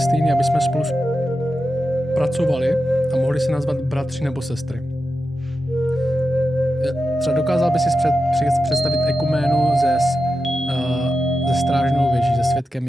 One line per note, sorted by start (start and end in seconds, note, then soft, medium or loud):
0.00 4.34 F2 medium
0.00 4.33 C3 medium
0.00 0.18 F5 medium
0.19 0.70 F5 medium
0.73 0.91 D#5 medium
0.89 1.04 C5 medium
1.03 1.15 A#4 medium
1.14 1.23 C5 medium
1.23 1.28 C5 medium
1.27 1.37 A#4 medium
1.38 1.54 A#4 medium
1.53 4.44 C5 medium
4.35 12.60 F2 medium
4.35 12.60 C3 medium
5.68 5.98 A#4 medium
5.97 6.93 C5 medium
6.94 7.64 D#5 medium
7.63 8.70 F5 medium
8.69 9.44 D#5 medium
8.69 12.60 C8 medium
9.43 10.57 F5 medium
10.45 12.60 G#7 soft
10.83 11.45 D#5 medium
11.43 12.60 F5 medium